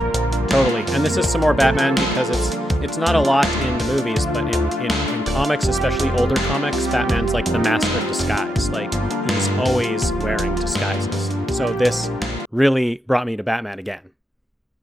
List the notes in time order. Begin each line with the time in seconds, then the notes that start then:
Already playing: D3 F3 G3 A#3 F4 A#4
0.14 A#1 F3, closed hi-hat
0.33 D4, closed hi-hat
0.51 A#1 F3, snare, closed hi-hat
0.69 F4, closed hi-hat
0.87 F2 F3 A#4, open hi-hat
1.06 A#3, closed hi-hat
1.24 A#1 F3, kick, closed hi-hat
1.42 D4, closed hi-hat
1.60 A#1 F3 A4, closed hi-hat
1.79 F4, closed hi-hat
1.97 A#1 F3, snare, closed hi-hat
2.15 A#3, closed hi-hat
2.33 A#1 F3, open hi-hat
2.52 D4, closed hi-hat
2.70 D2 F3 A3 D4, kick, closed hi-hat
2.88 D4, closed hi-hat
3.06 D2 F3, closed hi-hat
3.25 F4, closed hi-hat
3.43 D1 F3, snare, closed hi-hat
3.61 A4, closed hi-hat
3.80 D1 F3 F4, kick, open hi-hat
3.98 D4, closed hi-hat
4.16 D2 F3, kick, closed hi-hat
4.35 F4, closed hi-hat
4.53 D2 F5, closed hi-hat
4.71 F4, closed hi-hat
4.90 D2 D4, snare, closed hi-hat
5.08 D4, closed hi-hat
5.26 D1 D5, open hi-hat
5.45 F5, closed hi-hat
5.63 F1 F3 G3 C4 F4 G4, kick, closed hi-hat
5.81 C4, closed hi-hat
5.99 F1 F3, closed hi-hat
6.18 G3 C4 F4 A4, closed hi-hat
6.36 F1 F3, snare, closed hi-hat
6.54 G4, closed hi-hat
6.73 C2 F3 G3 C4 F4 G4, open hi-hat
6.91 C4, closed hi-hat
7.09 F1 F3 G3 C4 F4 G4, kick, closed hi-hat
7.28 F4, closed hi-hat
7.46 F1 F3 G3 C4 D#4 F4 G4, closed hi-hat
7.64 G4, closed hi-hat
7.83 F1 F3, snare, closed hi-hat
8.01 G3 C4 F4 G4, closed hi-hat
8.19 F1 F3, open hi-hat
8.37 F4, closed hi-hat
8.55 G1 D3 F3 G3 A#3 D4 F4 G4, kick, closed hi-hat
8.74 A#3, closed hi-hat
8.92 G1 F3, closed hi-hat
9.11 A#3 D4 F4 A4, closed hi-hat
9.29 G2 F3, snare, closed hi-hat
9.47 F4, closed hi-hat
9.65 G2 F3 A#3 D4 F4 G4, kick, open hi-hat
9.84 A#3, closed hi-hat
10.02 D1 F3 A#3 D4 F4 G4, kick, closed hi-hat
10.20 D4, closed hi-hat
10.39 D1 F3 A#3 D4 F4 G4, closed hi-hat
10.57 F4, closed hi-hat
10.75 G2 F3, snare, closed hi-hat
10.93 A#3 D4 F4 G4, closed hi-hat
11.12 G2 F3, open hi-hat
11.30 D4, closed hi-hat
11.48 A#1 F3 G3 A#3 D4 F4 G4, kick, closed hi-hat
11.67 A#3, closed hi-hat
11.85 A#1 F3, closed hi-hat
12.03 A#3 D4 F4 A#4, closed hi-hat
12.21 A#1 F3, snare, closed hi-hat
12.40 F4, closed hi-hat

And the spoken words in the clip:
Totally. And this is some more Batman because it's it's not a lot in the movies, but in in in comics, especially older comics, Batman's like the master of disguise. Like he's always wearing disguises. So this really brought me to Batman again.